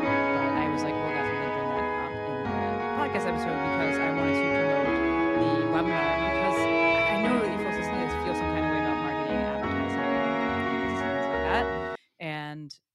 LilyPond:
<<
  \new Staff \with { instrumentName = "Harmonium" } { \time 7/8 \key fis \mixolydian \tempo 4 = 88 << { gis''2.~ gis''8~ | gis''2.~ gis''8 | gis''2.~ gis''8 | gis''2.~ gis''8 |
ais''2.~ ais''8 | } \\ { <dis' b'>2.~ <dis' b'>8 | <fis' ais'>2.~ <fis' ais'>8 | <e cis''>2.~ <e cis''>8 | <dis' dis''>2.~ <dis' dis''>8 |
<fis' e''>2.~ <fis' e''>8 | } >> }
  \new Staff \with { instrumentName = "Harp" } { \time 7/8 \key fis \mixolydian gis'8 dis'4 gis'8 b8 gis'4 | ais8 fis'8 ais4 gis'4 cis'8 | gis'8 cis'4 gis'8 cis'8 ais'4 | b8 gis'8 b4 gis'4 b8 |
fis'8 cis'4 fis'8 cis'8 ais'4 | }
  \new Staff \with { instrumentName = "Vibraphone" } { \time 7/8 \key fis \mixolydian gis'2. r8 | gis'2.~ gis'8 | e'2.~ e'8 | dis'2.~ dis'8 |
cis'2. r8 | }
  \new Staff \with { instrumentName = "Cello" } { \time 7/8 \key fis \mixolydian cis'8. b16 b2 r8 | gis8. ais8. cis'4 cis'4 | b8. dis'8. e'4 e'4 | gis8. b8. dis'4. gis8 |
ais2. r8 | }
  \new Staff \with { instrumentName = "Upright bass" } { \clef bass \time 7/8 \key fis \mixolydian gis,,8 r16 fis,8 gis,,16 r16 gis,,8 r16 dis,8 gis,,16 r16 | fis,,8 r16 fis,,16 r16 dis,8 fis,,8. fis,,16 r16 gis,16 r16 | cis,8 r16 ais,8 cis,16 r16 cis,8 r16 gis,,8 b,,16 r16 | e,8 r16 e,16 r16 dis,8 e,8. e,16 r16 cis,16 r16 |
fis,8 r16 dis8 fis,16 r16 fis,8 r16 cis,8 e,16 r16 | }
>>